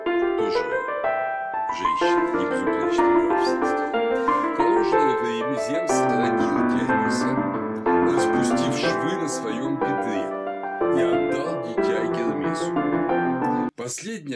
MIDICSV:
0, 0, Header, 1, 2, 480
1, 0, Start_track
1, 0, Key_signature, -1, "major"
1, 0, Tempo, 648649
1, 42, Time_signature, 6, 3, 24, 8
1, 3882, Tempo, 653595
1, 10083, End_track
2, 0, Start_track
2, 0, Title_t, "Grand piano"
2, 0, Program_c, 0, 0
2, 45, Note_on_c, 0, 77, 71
2, 46, Note_on_c, 0, 65, 83
2, 160, Note_off_c, 0, 65, 0
2, 162, Note_on_c, 0, 67, 69
2, 279, Note_off_c, 0, 67, 0
2, 285, Note_on_c, 0, 69, 76
2, 400, Note_off_c, 0, 69, 0
2, 409, Note_on_c, 0, 71, 79
2, 523, Note_off_c, 0, 71, 0
2, 530, Note_on_c, 0, 72, 72
2, 643, Note_off_c, 0, 72, 0
2, 652, Note_on_c, 0, 74, 75
2, 743, Note_off_c, 0, 77, 0
2, 764, Note_off_c, 0, 74, 0
2, 768, Note_on_c, 0, 76, 81
2, 771, Note_on_c, 0, 79, 70
2, 1117, Note_off_c, 0, 79, 0
2, 1136, Note_on_c, 0, 81, 67
2, 1246, Note_off_c, 0, 81, 0
2, 1251, Note_on_c, 0, 83, 62
2, 1363, Note_off_c, 0, 83, 0
2, 1366, Note_on_c, 0, 84, 69
2, 1463, Note_off_c, 0, 76, 0
2, 1480, Note_off_c, 0, 84, 0
2, 1489, Note_on_c, 0, 65, 88
2, 1490, Note_on_c, 0, 81, 74
2, 1491, Note_on_c, 0, 72, 69
2, 1602, Note_off_c, 0, 65, 0
2, 1608, Note_on_c, 0, 64, 78
2, 1637, Note_off_c, 0, 72, 0
2, 1721, Note_off_c, 0, 64, 0
2, 1729, Note_on_c, 0, 62, 82
2, 1729, Note_on_c, 0, 70, 64
2, 1842, Note_off_c, 0, 62, 0
2, 1855, Note_on_c, 0, 60, 82
2, 1875, Note_off_c, 0, 70, 0
2, 1965, Note_off_c, 0, 60, 0
2, 1972, Note_on_c, 0, 69, 70
2, 1973, Note_on_c, 0, 64, 88
2, 2084, Note_off_c, 0, 64, 0
2, 2092, Note_on_c, 0, 65, 77
2, 2117, Note_off_c, 0, 69, 0
2, 2183, Note_off_c, 0, 81, 0
2, 2197, Note_off_c, 0, 65, 0
2, 2206, Note_on_c, 0, 82, 75
2, 2207, Note_on_c, 0, 62, 86
2, 2208, Note_on_c, 0, 65, 78
2, 2320, Note_off_c, 0, 62, 0
2, 2330, Note_on_c, 0, 64, 81
2, 2353, Note_off_c, 0, 82, 0
2, 2354, Note_off_c, 0, 65, 0
2, 2441, Note_off_c, 0, 64, 0
2, 2444, Note_on_c, 0, 65, 90
2, 2444, Note_on_c, 0, 67, 73
2, 2444, Note_on_c, 0, 81, 69
2, 2558, Note_off_c, 0, 65, 0
2, 2563, Note_on_c, 0, 60, 82
2, 2591, Note_off_c, 0, 67, 0
2, 2591, Note_off_c, 0, 81, 0
2, 2675, Note_on_c, 0, 62, 81
2, 2677, Note_off_c, 0, 60, 0
2, 2678, Note_on_c, 0, 79, 67
2, 2679, Note_on_c, 0, 69, 67
2, 2825, Note_off_c, 0, 62, 0
2, 2827, Note_off_c, 0, 69, 0
2, 2827, Note_off_c, 0, 79, 0
2, 2912, Note_on_c, 0, 77, 77
2, 2914, Note_on_c, 0, 58, 83
2, 2914, Note_on_c, 0, 70, 79
2, 3032, Note_off_c, 0, 58, 0
2, 3037, Note_on_c, 0, 60, 78
2, 3063, Note_off_c, 0, 77, 0
2, 3154, Note_off_c, 0, 60, 0
2, 3165, Note_on_c, 0, 62, 83
2, 3165, Note_on_c, 0, 84, 73
2, 3278, Note_off_c, 0, 62, 0
2, 3280, Note_on_c, 0, 64, 79
2, 3312, Note_off_c, 0, 84, 0
2, 3396, Note_off_c, 0, 64, 0
2, 3400, Note_on_c, 0, 65, 87
2, 3400, Note_on_c, 0, 82, 73
2, 3516, Note_off_c, 0, 65, 0
2, 3524, Note_on_c, 0, 67, 79
2, 3549, Note_off_c, 0, 82, 0
2, 3616, Note_off_c, 0, 70, 0
2, 3639, Note_off_c, 0, 67, 0
2, 3641, Note_on_c, 0, 72, 76
2, 3641, Note_on_c, 0, 81, 77
2, 3643, Note_on_c, 0, 69, 87
2, 3990, Note_off_c, 0, 72, 0
2, 4001, Note_on_c, 0, 74, 75
2, 4117, Note_off_c, 0, 74, 0
2, 4120, Note_on_c, 0, 76, 67
2, 4234, Note_off_c, 0, 76, 0
2, 4245, Note_on_c, 0, 76, 71
2, 4340, Note_off_c, 0, 81, 0
2, 4341, Note_off_c, 0, 69, 0
2, 4357, Note_on_c, 0, 67, 76
2, 4357, Note_on_c, 0, 79, 72
2, 4359, Note_off_c, 0, 76, 0
2, 4359, Note_on_c, 0, 48, 89
2, 4361, Note_on_c, 0, 74, 74
2, 4476, Note_off_c, 0, 48, 0
2, 4481, Note_on_c, 0, 47, 70
2, 4507, Note_off_c, 0, 67, 0
2, 4597, Note_off_c, 0, 47, 0
2, 4605, Note_on_c, 0, 45, 79
2, 4607, Note_on_c, 0, 65, 66
2, 4719, Note_off_c, 0, 45, 0
2, 4724, Note_on_c, 0, 43, 76
2, 4754, Note_off_c, 0, 65, 0
2, 4839, Note_off_c, 0, 43, 0
2, 4844, Note_on_c, 0, 47, 89
2, 4844, Note_on_c, 0, 64, 69
2, 4959, Note_off_c, 0, 47, 0
2, 4965, Note_on_c, 0, 48, 76
2, 4992, Note_off_c, 0, 64, 0
2, 5058, Note_off_c, 0, 79, 0
2, 5059, Note_off_c, 0, 74, 0
2, 5080, Note_off_c, 0, 48, 0
2, 5087, Note_on_c, 0, 72, 72
2, 5087, Note_on_c, 0, 81, 73
2, 5088, Note_on_c, 0, 60, 75
2, 5091, Note_on_c, 0, 45, 86
2, 5202, Note_off_c, 0, 45, 0
2, 5208, Note_on_c, 0, 47, 81
2, 5235, Note_off_c, 0, 60, 0
2, 5320, Note_off_c, 0, 47, 0
2, 5324, Note_on_c, 0, 48, 84
2, 5325, Note_on_c, 0, 62, 74
2, 5438, Note_off_c, 0, 48, 0
2, 5443, Note_on_c, 0, 43, 77
2, 5472, Note_off_c, 0, 62, 0
2, 5557, Note_off_c, 0, 43, 0
2, 5565, Note_on_c, 0, 64, 61
2, 5569, Note_on_c, 0, 45, 75
2, 5711, Note_off_c, 0, 64, 0
2, 5714, Note_off_c, 0, 45, 0
2, 5780, Note_off_c, 0, 72, 0
2, 5780, Note_off_c, 0, 81, 0
2, 5800, Note_on_c, 0, 81, 73
2, 5802, Note_on_c, 0, 41, 86
2, 5802, Note_on_c, 0, 69, 72
2, 5803, Note_on_c, 0, 65, 78
2, 5916, Note_off_c, 0, 41, 0
2, 5920, Note_on_c, 0, 43, 69
2, 5948, Note_off_c, 0, 81, 0
2, 5949, Note_off_c, 0, 69, 0
2, 6032, Note_on_c, 0, 45, 75
2, 6032, Note_on_c, 0, 72, 65
2, 6032, Note_on_c, 0, 79, 69
2, 6035, Note_off_c, 0, 43, 0
2, 6151, Note_off_c, 0, 45, 0
2, 6151, Note_on_c, 0, 47, 83
2, 6183, Note_off_c, 0, 72, 0
2, 6183, Note_off_c, 0, 79, 0
2, 6271, Note_off_c, 0, 47, 0
2, 6274, Note_on_c, 0, 74, 68
2, 6274, Note_on_c, 0, 77, 66
2, 6275, Note_on_c, 0, 48, 81
2, 6393, Note_off_c, 0, 48, 0
2, 6399, Note_on_c, 0, 50, 77
2, 6424, Note_off_c, 0, 74, 0
2, 6424, Note_off_c, 0, 77, 0
2, 6499, Note_off_c, 0, 65, 0
2, 6514, Note_on_c, 0, 67, 70
2, 6515, Note_off_c, 0, 50, 0
2, 6515, Note_on_c, 0, 76, 62
2, 6516, Note_on_c, 0, 52, 81
2, 6517, Note_on_c, 0, 72, 71
2, 6867, Note_off_c, 0, 67, 0
2, 6876, Note_on_c, 0, 60, 57
2, 6995, Note_off_c, 0, 60, 0
2, 6998, Note_on_c, 0, 62, 56
2, 7113, Note_on_c, 0, 64, 61
2, 7117, Note_off_c, 0, 62, 0
2, 7219, Note_off_c, 0, 76, 0
2, 7220, Note_off_c, 0, 52, 0
2, 7220, Note_off_c, 0, 72, 0
2, 7234, Note_off_c, 0, 64, 0
2, 7236, Note_on_c, 0, 55, 64
2, 7236, Note_on_c, 0, 71, 58
2, 7237, Note_on_c, 0, 62, 59
2, 7237, Note_on_c, 0, 79, 69
2, 7356, Note_off_c, 0, 79, 0
2, 7356, Note_on_c, 0, 77, 59
2, 7476, Note_off_c, 0, 77, 0
2, 7478, Note_on_c, 0, 76, 63
2, 7598, Note_off_c, 0, 76, 0
2, 7601, Note_on_c, 0, 74, 62
2, 7715, Note_on_c, 0, 77, 62
2, 7720, Note_off_c, 0, 74, 0
2, 7837, Note_off_c, 0, 77, 0
2, 7839, Note_on_c, 0, 79, 59
2, 7942, Note_off_c, 0, 55, 0
2, 7942, Note_off_c, 0, 71, 0
2, 7943, Note_off_c, 0, 62, 0
2, 7960, Note_off_c, 0, 79, 0
2, 7966, Note_on_c, 0, 69, 65
2, 7967, Note_on_c, 0, 53, 62
2, 7967, Note_on_c, 0, 74, 67
2, 7968, Note_on_c, 0, 65, 67
2, 8084, Note_off_c, 0, 74, 0
2, 8086, Note_on_c, 0, 76, 66
2, 8116, Note_off_c, 0, 53, 0
2, 8198, Note_on_c, 0, 77, 72
2, 8199, Note_on_c, 0, 50, 65
2, 8203, Note_off_c, 0, 76, 0
2, 8319, Note_off_c, 0, 77, 0
2, 8322, Note_on_c, 0, 72, 59
2, 8350, Note_off_c, 0, 50, 0
2, 8440, Note_off_c, 0, 72, 0
2, 8440, Note_on_c, 0, 74, 62
2, 8444, Note_on_c, 0, 52, 61
2, 8590, Note_off_c, 0, 74, 0
2, 8593, Note_off_c, 0, 52, 0
2, 8663, Note_off_c, 0, 69, 0
2, 8665, Note_off_c, 0, 65, 0
2, 8676, Note_on_c, 0, 67, 69
2, 8677, Note_on_c, 0, 64, 68
2, 8677, Note_on_c, 0, 76, 67
2, 8679, Note_on_c, 0, 55, 81
2, 8798, Note_off_c, 0, 55, 0
2, 8798, Note_on_c, 0, 53, 69
2, 8918, Note_off_c, 0, 53, 0
2, 8926, Note_on_c, 0, 52, 73
2, 9040, Note_on_c, 0, 50, 80
2, 9042, Note_off_c, 0, 52, 0
2, 9160, Note_off_c, 0, 50, 0
2, 9165, Note_on_c, 0, 52, 81
2, 9282, Note_off_c, 0, 52, 0
2, 9284, Note_on_c, 0, 53, 73
2, 9380, Note_off_c, 0, 64, 0
2, 9380, Note_off_c, 0, 67, 0
2, 9380, Note_off_c, 0, 76, 0
2, 9400, Note_on_c, 0, 62, 66
2, 9401, Note_on_c, 0, 65, 64
2, 9401, Note_on_c, 0, 77, 71
2, 9402, Note_off_c, 0, 53, 0
2, 9403, Note_on_c, 0, 50, 78
2, 9521, Note_off_c, 0, 50, 0
2, 9521, Note_on_c, 0, 52, 79
2, 9551, Note_off_c, 0, 62, 0
2, 9551, Note_off_c, 0, 77, 0
2, 9640, Note_off_c, 0, 52, 0
2, 9642, Note_on_c, 0, 60, 73
2, 9644, Note_on_c, 0, 53, 81
2, 9644, Note_on_c, 0, 79, 75
2, 9759, Note_on_c, 0, 48, 68
2, 9760, Note_off_c, 0, 53, 0
2, 9791, Note_off_c, 0, 60, 0
2, 9792, Note_off_c, 0, 79, 0
2, 9877, Note_off_c, 0, 48, 0
2, 9880, Note_on_c, 0, 50, 76
2, 9880, Note_on_c, 0, 59, 64
2, 9884, Note_on_c, 0, 81, 66
2, 10028, Note_off_c, 0, 59, 0
2, 10029, Note_off_c, 0, 50, 0
2, 10031, Note_off_c, 0, 81, 0
2, 10083, Note_off_c, 0, 65, 0
2, 10083, End_track
0, 0, End_of_file